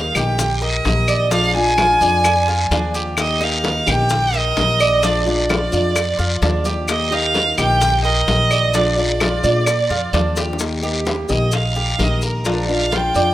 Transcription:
Already playing: D#3 A#3 D#4 G4 F5
0.15 A#1 A#3 D#4 G4 G5, high conga, low conga, short guiro, claves, maracas
0.38 muted nylon-string guitar stroke, high bongo, high conga, low conga, long guiro, maracas
0.62 A#4 D#5, high bongo, high conga, maracas
0.84 A#1 D#3 A#3 D#4 G4, high bongo, low bongo, high conga, short guiro, maracas
1.08 D5, high bongo, high conga, short guiro, claves, maracas
1.31 F3 G#3 D4 F4 F5, high bongo, high conga, long guiro, maracas
1.55 G#3 D4 F4 G#5, high bongo, high conga, maracas
1.77 F3 G#3 D4 F4, high bongo, high conga, short guiro, claves, maracas
2.01 F2 G#3 D4 F4 D5, short guiro, maracas
2.24 muted nylon-string guitar stroke, high bongo, high conga, long guiro, claves, maracas
2.48 F4, high bongo, high conga, maracas
2.71 D#2 F3 G#3 D4 F4, high bongo, low bongo, high conga, short guiro, maracas
2.94 G4, high bongo, short guiro, maracas
3.17 D#3 A#3 D#4 G4 D#5, high bongo, high conga, long guiro, claves, maracas
3.40 A#3 D#4 G4 F5, high bongo, high conga, maracas
3.63 D#3 A#3 D#4 G4, high bongo, high conga, short guiro, maracas
3.86 A#1 A#3 D#4 G4 G5, high conga, low conga, short guiro, claves, maracas
4.09 muted nylon-string guitar stroke, high bongo, high conga, low conga, long guiro, maracas
4.33 A#4 D#5, high bongo, high conga, maracas
4.56 A#1 D#3 A#3 D#4 G4, high bongo, low bongo, high conga, short guiro, maracas
4.80 D5, high bongo, short guiro, claves, maracas
5.03 F3 G#3 D4 F4 D5, high bongo, high conga, long guiro, maracas
5.26 G#3 D4 F4 D5, high bongo, high conga, maracas
5.49 F3 G#3 D4 F4, high bongo, high conga, short guiro, claves, maracas
5.72 F2 G#3 D4 F4 D5, short guiro, maracas
5.96 muted nylon-string guitar stroke, high bongo, high conga, long guiro, claves, maracas
6.19 F2 F4, high bongo, high conga, maracas
6.42 D#2 F3 G#3 D4 F4, high bongo, low bongo, high conga, short guiro, maracas
6.65 G4, high bongo, high conga, short guiro, maracas
6.88 D#3 A#3 D#4 G4 D#5, high bongo, high conga, long guiro, claves, maracas
7.11 A#3 D#4 G4 F5, high bongo, high conga, maracas
7.34 D#3 A#3 D#4 G4, high bongo, high conga, short guiro, maracas
7.58 A#1 A#3 D#4 G4 G5, high conga, low conga, short guiro, claves, maracas
7.81 muted nylon-string guitar stroke, high bongo, high conga, low conga, long guiro, maracas
8.04 A#4 D#5, high bongo, high conga, maracas
8.27 A#1 D#3 A#3 D#4 G4, high bongo, low bongo, high conga, short guiro, maracas
8.51 D5, high bongo, short guiro, claves, maracas
8.74 F3 G#3 D4 F4 D5, high bongo, high conga, long guiro, maracas
8.97 G#3 D4 F4 D5, high bongo, high conga, maracas
9.20 F3 G#3 D4 F4, high bongo, high conga, short guiro, claves, maracas
9.43 A#2 G#3 D4 F4 D5, short guiro, maracas
9.66 muted nylon-string guitar stroke, high bongo, high conga, long guiro, claves, maracas
9.89 F2 F4, high bongo, high conga, maracas
10.13 D#2 F3 G#3 D4 F4, high bongo, low bongo, high conga, short guiro, maracas
10.36 G4, high bongo, short guiro, maracas
10.53 low bongo
10.59 D#3 A#3 D#4 G4, high bongo, high conga, long guiro, maracas
10.82 A#3 D#4 G4, high conga, maracas
11.05 D#3 A#3 D#4 G4, high bongo, high conga, short guiro, maracas
11.28 A#1 A#3 D#4 G4 D#5, high bongo, high conga, low conga, short guiro, maracas
11.51 F5, muted nylon-string guitar stroke, high bongo, high conga, long guiro, maracas
11.75 G4, high bongo, high conga, maracas
11.98 A#1 D#3 A#3 D#4 G4 A#4, high bongo, low bongo, high conga, short guiro, maracas
12.03 D#5
12.22 A#4, high bongo, short guiro, maracas
12.44 F3 G#3 D4 F4, high bongo, high conga, long guiro, maracas
12.67 G#3 D4 F4, high conga, maracas
12.72 F5
12.91 F3 G#3 D4 F4 G5, high bongo, high conga, short guiro, maracas
13.14 F2 G#3 D4 F4 D5, high bongo, high conga, short guiro, maracas

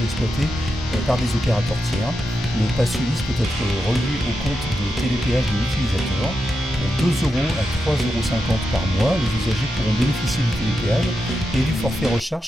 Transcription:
Already playing: D#1 D#2 A#2 D#3 D#4 A#4 F5
0.17 D#1, kick
0.42 D#2, kick, china
0.68 D#1, kick
0.93 D#1, kick, snare, china
1.17 C2 D#2 A#2 D#3, kick
1.43 A#1 A#2 F3 A#3 F4 C5, kick, china
1.68 A#1, kick
1.93 A#1, kick, snare, china
2.19 A#1, kick
2.44 A#1, kick, china
2.69 A#1, kick
2.95 A#1, kick, snare, china
3.18 C#2 A#2 F3 A#3, kick
3.43 D1 D2 A2 D3, kick, china, crash
3.47 D4 A4 D5
3.70 kick
3.95 D1, kick, snare, china
4.19 D1 A2 D3, kick
4.24 D2
4.46 D2, kick, china
4.72 D1, kick
4.97 D1, kick, snare, china
5.20 C2 C3 G3 C4 G4, kick
5.25 C4 D5
5.48 C2, kick, china
5.73 C2, kick
5.96 C2 C3 G3, kick, snare, china
6.01 C4
6.24 C2, kick
6.49 C2, kick, china
6.74 C2, kick
6.99 C2 C3 G3 C4, kick, snare, china
7.24 D1, kick
7.48 D#1 D#2 A#2 D#3 D#4 A#4 F5, kick, crash, china
7.75 kick
8.00 D#1, kick, snare, china
8.25 D#1 D#2 A#2 D#3, kick
8.50 D#2, kick, china
8.76 D#1, kick
9.00 D#1, kick, snare, china
9.24 D#1 D#2 A#2 D#3, kick
9.50 A#1 A#2 F3 A#3 F4 C5, kick, china
9.77 A#1, kick
10.02 A#1, kick, snare, china
10.26 A#1 A#2 F3 A#3, kick
10.52 A#1, kick, china
10.78 A#1, kick
11.02 A#1, kick, snare
11.17 mid tom
11.27 F2 A#2 F3 A#3, snare
11.42 kick
11.52 D1 D2 A2 D4 A4 D5, kick, china
11.64 D1 D2 A2
11.78 D1 D2 A2
11.91 D1 D2 A2
12.03 F1 F2 C3, snare, china
12.16 D1 D2 A2

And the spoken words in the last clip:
exploitées euh, par des opérateurs tiers. Le pass peut être relié au compte de télépéage de l'utilisateur. Pour 2 euros à 3,50 euros par mois, les usagers pourront bénéficier du télépéage et du forfait recharge